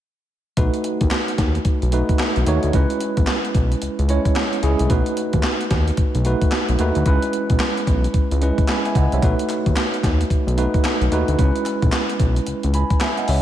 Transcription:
0.57 B1 A3 D#4 F#4 B4, kick, closed hi-hat
0.74 closed hi-hat
0.84 closed hi-hat
1.01 D#2, kick, closed hi-hat
1.11 snare, clap, closed hi-hat
1.28 closed hi-hat
1.38 D#2, kick, snare, closed hi-hat
1.55 closed hi-hat
1.65 B1, kick, closed hi-hat
1.82 B1, closed hi-hat
1.92 A3 D#4 F#4 B4, closed hi-hat
2.09 kick, closed hi-hat
2.19 snare, clap, closed hi-hat
2.36 B1, closed hi-hat
2.46 D#2 A3 D#4 F#4 C#5, closed hi-hat
2.63 D2, closed hi-hat
2.73 C#2 G#3 C#4 E4 B4, kick, closed hi-hat
2.90 closed hi-hat
3.01 closed hi-hat
3.17 B1, kick, closed hi-hat
3.27 snare, clap, closed hi-hat
3.45 closed hi-hat
3.55 B1, kick, closed hi-hat
3.72 closed hi-hat
3.82 C#2, closed hi-hat
3.99 C#2, closed hi-hat
4.09 G#3 C#4 E4 C#5, closed hi-hat
4.25 kick, closed hi-hat
4.36 snare, clap, closed hi-hat
4.53 closed hi-hat
4.63 C#2 G#3 C#4 E4 G#4, closed hi-hat
4.79 C2, closed hi-hat
4.89 B1 A3 D#4 F#4 B4, kick, closed hi-hat
5.06 closed hi-hat
5.17 closed hi-hat
5.33 D#2, kick, closed hi-hat
5.43 snare, clap, closed hi-hat
5.61 closed hi-hat
5.71 D#2, kick, snare, closed hi-hat
5.88 closed hi-hat
5.97 B1, kick, closed hi-hat
6.15 B1, closed hi-hat
6.25 A3 D#4 F#4 B4, closed hi-hat
6.42 kick, closed hi-hat
6.52 snare, clap, closed hi-hat
6.69 B1, closed hi-hat
6.79 D#2 A3 D#4 F#4 B4, closed hi-hat
6.95 D2, closed hi-hat
7.06 C#2 G#3 C#4 E4 B4, kick, closed hi-hat
7.22 closed hi-hat
7.33 closed hi-hat
7.50 B1, kick, closed hi-hat
7.60 snare, clap, closed hi-hat
7.77 closed hi-hat
7.87 B1, kick, closed hi-hat
8.04 closed hi-hat
8.14 C#2, kick, closed hi-hat
8.31 C#2, closed hi-hat
8.42 G#3 C#4 E4 B4, closed hi-hat
8.58 kick, closed hi-hat
8.68 G#5 B5, snare, clap, closed hi-hat
8.85 E5 G#5, closed hi-hat
8.95 C#2 D#5 F#5, kick, closed hi-hat
9.12 C2 C#5 E5, closed hi-hat
9.22 B1 A3 D#4 F#4 B4, kick, closed hi-hat
9.39 closed hi-hat
9.49 clap, closed hi-hat
9.66 D#2, kick, closed hi-hat
9.76 snare, clap, closed hi-hat
9.94 closed hi-hat
10.03 D#2, kick, snare, closed hi-hat
10.21 closed hi-hat
10.30 B1, kick, closed hi-hat
10.47 B1, closed hi-hat
10.57 A3 D#4 F#4 B4, closed hi-hat
10.74 kick, closed hi-hat
10.84 snare, clap, closed hi-hat
11.01 B1, closed hi-hat
11.12 D#2 A3 D#4 F#4 B4, closed hi-hat
11.28 D2, closed hi-hat
11.38 C#2 G#3 C#4 E4 B4, kick, closed hi-hat
11.56 closed hi-hat
11.65 clap, closed hi-hat
11.82 B1, kick, closed hi-hat
11.92 snare, clap, closed hi-hat
12.10 closed hi-hat
12.20 B1, kick, closed hi-hat
12.36 closed hi-hat
12.47 C#2, closed hi-hat
12.63 C#2, closed hi-hat
12.74 G#5 B5, closed hi-hat
12.90 kick, closed hi-hat
13.01 E5 G#5, snare, clap, closed hi-hat
13.18 D#5 F#5, closed hi-hat
13.28 C#2 C#5 E5, open hi-hat

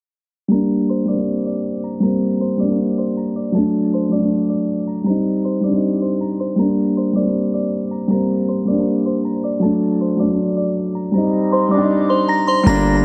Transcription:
0.48 G3 A#3 A#5
0.52 D4 A#6
0.89 C5 C6
1.05 G3 A#3 D5 D6
1.11 G3 C4
1.18 A#3 C4
1.46 D5 D6
1.84 A#5 A#6
2.00 G3 A#3 A#5 A#6
2.06 C4
2.41 C5 C6
2.57 G3 A#3 D5 D6
2.63 G3 D4
2.69 A#3 D4
2.98 C5 C6
3.17 A#5 A#6
3.36 D5 D6
3.52 F#3 A3 A5 A6
3.58 D4
3.94 C5 C6
4.09 F#3 A3 D5 D6
4.15 F#3 D4
4.22 A3 D4
4.49 D5 D6
4.87 A#5 A#6
5.04 G3 C4 A#5 A#6
5.10 D#4
5.45 C5 C6
5.61 G3 C4 D5 D6
5.67 G3 D4
5.73 C4 D#4
6.02 C5 C6
6.21 A#5 A#6
6.40 C5 C6
6.56 G3 A#3 A#5
6.60 D4 A#6
6.97 C5 C6
7.13 G3 A#3 D5 D6
7.19 G3 C4
7.25 A#3 C4
7.54 D5 D6
7.91 A#5 A#6
8.08 G3 A#3 A#5 A#6
8.13 C4
8.49 C5 C6
8.65 G3 A#3 D5 D6
8.71 G3 D4
8.77 A#3 D4
9.06 C5 C6
9.25 A#5 A#6
9.44 D5 D6
9.59 F#3 A3 A5 A6
9.65 D4
10.01 C5 C6
10.17 F#3 A3 D5 D6
10.23 F#3 D4
10.29 A3 D4
10.57 D5 D6
10.95 A#5 A#6
11.12 G3 C4 A#5 A#6
11.18 D#4
11.52 C5 C6
11.68 G3 C4 D5 D6
11.74 G3 D4
11.81 C4 D#4
12.09 C5 C6
12.28 A#5 A#6
12.47 C5 C6
12.63 G1 G3 A#3 A#5
12.68 D4 A#6

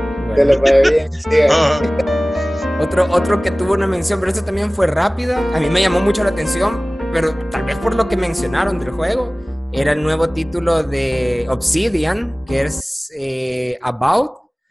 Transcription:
Already playing: A#1 F3 A3 A#3 C4 D4 F4 A4 A#4 C5 D5 F5
0.17 A#1
0.44 A#1
0.71 A#1
0.99 D#2
1.24 D#2 A3 A4
1.53 D#2 A#3 A#4
1.79 D#2 G3 A#3 D#4 A#4
2.07 D#2 D4 D5
2.35 D#2 D#4 D#5
2.62 D#2 C4 C5
2.90 D#2
3.16 D#2 G3 A#3 D#4 A#4
3.45 D#2
3.72 D#2
4.00 D#2
4.27 D#2
4.54 D#2
4.81 D#2
5.09 D#2
5.36 A#1 F3 A#3 C4 A#4
5.64 A#1 D4 D5
5.90 A#1 C4 C5
6.18 A#1 F3 A#3 C4
6.45 A#1 C4 C5
6.73 A#1
6.99 A#1 A#3 A#4
7.28 A#1
7.54 A#1 G3 G4
7.81 A#1 F3 F4
8.08 A#1 F3 F4
8.37 A#1 F3 A#3 C4
8.65 A#1
8.92 A#1
9.19 A#1
9.47 C2
9.75 D#3 G3 C4
10.02 C2
10.29 C2
10.57 C2
10.84 C2
11.11 C2 D#3 G3 C4
11.39 C2
11.66 C2
11.94 C2
12.22 C2
12.48 C2 D#3 G3 C4
12.77 C2

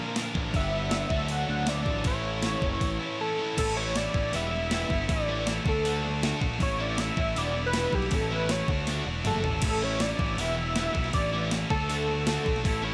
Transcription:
Already playing: A#2 D3 F3 A#3 D4 F4 A#4
0.00 A#2 F3 A#3 D4
0.16 A#2 F3 A#3 D4 F4 A#4, snare, open hi-hat
0.34 A1 A#2 D3 F3 A#3 D4, kick
0.53 G1 G2 D3 G3 D4 E5, kick, open hi-hat
0.57 B3 B4
0.91 snare, open hi-hat
1.09 D2 D3 F#3 A3 D4 F#4 A4, kick
1.28 F#5, open hi-hat
1.49 D2
1.67 D5, snare, open hi-hat
1.85 A1, kick
2.04 A1 A2 E3 A3 C#4 E4 A4 C#5, kick, open hi-hat
2.42 snare, open hi-hat
2.62 F#1, kick
2.81 A1, kick, open hi-hat
2.99 A2 E3 A3 C#4 E4 A4
3.18 A2 E3 A3 C#4 E4 A4
3.38 A2 E3 A3 C#4 E4
3.56 A1 A2 E3 A3 C#4 E4 A4, muted distorted electric guitar stroke, kick, open hi-hat, crash
3.76 E3 A3 C#4 E4 C#5
3.94 A2 E3 A3 C#4 E4 D5, muted distorted electric guitar stroke, snare, open hi-hat
4.14 A1 A3 C#4 E4, muted distorted electric guitar stroke, kick
4.31 E1 E2 B2 E3 G3 B3 E4, open hi-hat
4.36 E5
4.51 E2 B2 E3 G3 B3 E4, muted distorted electric guitar stroke
4.71 E3 G3 B3 E4, snare, open hi-hat
4.90 G1 E3 G3 B3 E4, muted distorted electric guitar stroke, kick
5.08 A1 A2 E3 A3 C#4 E4 D5, muted distorted electric guitar stroke, kick, open hi-hat
5.28 E3 A3 C#4 E4
5.45 A2 E3 A3 C#4 E4, muted distorted electric guitar stroke, snare, open hi-hat
5.65 D2 D3 A3 D4 F#4 A4, muted distorted electric guitar stroke, kick
5.83 D3 A3 D4 F#4, open hi-hat
6.02 D3 A3 D4 F#4, muted distorted electric guitar stroke
6.20 D3 A3 D4 F#4, snare, open hi-hat
6.40 A#1 A3 D4 F#4, muted distorted electric guitar stroke, kick
6.59 A1 A2 E3 A3 C#4 E4 C#5, muted distorted electric guitar stroke, kick, open hi-hat
6.78 E3 A3 C#4 E4 D5
6.97 A2 E3 A3 C#4 E4 E5, muted distorted electric guitar stroke, snare, open hi-hat
7.17 A1 A3 C#4 E4, muted distorted electric guitar stroke, kick
7.35 E1 E2 B2 E3 G3 B3 E4 D5, open hi-hat
7.54 E2 B2 E3 G3 B3 E4, muted distorted electric guitar stroke
7.66 B4
7.73 E3 G3 B3 E4, snare, open hi-hat
7.92 B1 E3 G3 B3 E4 G4, muted distorted electric guitar stroke, kick
8.02 snare
8.11 A1 A2 E3 A3 C#4 E4 A4, muted distorted electric guitar stroke, kick, open hi-hat
8.31 E3 A3 C#4 E4 B4
8.49 A2 E3 A3 C#4 E4 C#5, muted distorted electric guitar stroke, snare, open hi-hat
8.68 D2 A3 D4 F#4, muted distorted electric guitar stroke, kick
8.72 D3
8.87 D3 A3 D4, snare, open hi-hat
8.91 F#4
9.06 E1 A3 D4 F#4, muted distorted electric guitar stroke
9.10 D3
9.25 F#1 D3 A3 D4 A4, mid tom, open hi-hat
9.29 F#4
9.44 A1 A3 D4 F#4, muted distorted electric guitar stroke, floor tom
9.62 A1 A2 E3 A3 C#4 A4, muted distorted electric guitar stroke, kick, open hi-hat, crash
9.66 E4
9.82 E3 A3 C#4 E4 C#5
10.00 A2 E3 A3 C#4 E4 D5, muted distorted electric guitar stroke, snare, open hi-hat
10.18 A1 A3 C#4 E4, muted distorted electric guitar stroke, kick
10.37 E1 E2 B2 E3 G3 B3 E4 E5, open hi-hat
10.57 E2 B2 E3 G3 B3 E4, muted distorted electric guitar stroke
10.75 E3 G3 B3 E4, snare, open hi-hat
10.93 B1 E3 G3 B3 E4, muted distorted electric guitar stroke, kick
11.04 snare
11.12 A1 A2 E3 A3 C#4 E4 D5, muted distorted electric guitar stroke, kick, open hi-hat
11.31 E3 A3 C#4 E4
11.51 A2 E3 A3 C#4 E4, muted distorted electric guitar stroke, snare, open hi-hat
11.70 D2 D3 A3 D4 F#4 A4, muted distorted electric guitar stroke, kick
11.89 D3 A3 D4 F#4, open hi-hat
12.07 D3 A3 D4 F#4, muted distorted electric guitar stroke
12.27 D3 A3 D4 F#4 A4, snare, open hi-hat
12.45 B1 A3 D4 F#4, muted distorted electric guitar stroke, kick
12.56 snare
12.63 A1 A2 E3 A3 C#4 E4 A4, muted distorted electric guitar stroke, kick, open hi-hat
12.83 E3 A3 C#4 E4 C#5

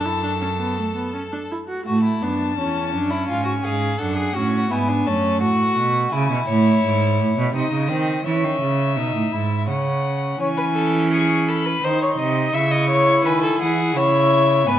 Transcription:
Already playing: F#2 A4 A5
0.05 E4
0.23 D4
0.41 C#4
0.60 B3
0.79 A3
0.95 B3
1.14 C#4
1.32 D4
1.51 E4
1.68 F#4
1.86 A2 A3 F#4 A5
2.03 E4
2.22 F#2 B3 D4
2.58 E2 C#4
2.94 F#2 D4
3.10 E4
3.28 G#2 F4 G#5
3.44 F#4
3.64 G#2 G#4 F5
3.99 F#2 D4 A4 F#5
4.17 G#4
4.35 A2 C#4 F#4
4.71 G#2 B3 E4 G#5
4.88 D4
5.06 F#2 A3 C#4 A5
5.41 A2 F#4 F#5
5.77 B2
6.12 C#3 E4 G#5
6.31 B2
6.48 A2 C#5
6.84 G#2
7.19 A2
7.37 B2
7.54 C3 D#4 D#5
7.72 C#3
7.89 D#3 C4
8.25 E3 C#4 E5
8.44 D#3
8.61 C#3
8.97 B2 D#4
9.15 A2
9.32 G#2 E4
9.68 C#3 C#4 F#5
10.40 E3 C#4 C#5 G#5
10.57 B4
10.75 A4
11.12 G#4 C#6
11.48 A4 B5
11.66 B4
11.83 D#3 D#4 C5 C6
12.02 C#5
12.18 C3 D#5
12.54 C#3 E4 E5 C#6
12.71 D#5
12.90 C#5
13.25 D#3 B4 G#5
13.43 A4
13.61 E3 G#4 F#5
13.96 C#3 E4 C#5 E5
14.67 G#2 B3 B4 G#5

